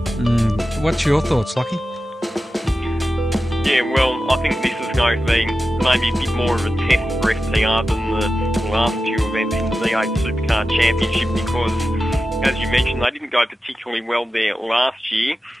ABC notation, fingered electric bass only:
X:1
M:4/4
L:1/8
Q:"Swing 16ths" 1/4=92
K:Em
V:1 name="Fingered electric bass" clef=bass
E,,,4 z4 | E,,,3 z2 E,,, z D,, | E,,,3 =F,,,2 E,,,3 | E,,,3 z2 E,,, z D,, |
E,,,3 E,,,2 E,,,3 |]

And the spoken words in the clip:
Mm, what's your thoughts, Lockie? Yeah, well, I think this is going to be maybe a bit more of a test for FPR than the last few events in the V8 Supercar Championship because, as you mentioned, they didn't go particularly well there last year,